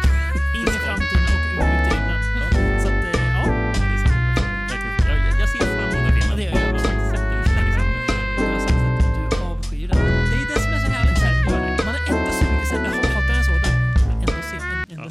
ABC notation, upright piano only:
X:1
M:4/4
L:1/8
Q:"Swing 16ths" 1/4=97
K:E
V:1 name="Upright piano"
z4 z [D,E,B,CDg] z2 | [=F,A,B,=D=G] z2 [F,A,B,DA] z4 | z2 [F,A,CEG] z2 [F,A,CEG]3 | z3 [=G,=C=D_EA]3 z2 |
[F,B,DEG] z4 [F,B,DEF] z [F,^B,DEA] | z [F,B,=CEA] z6 |]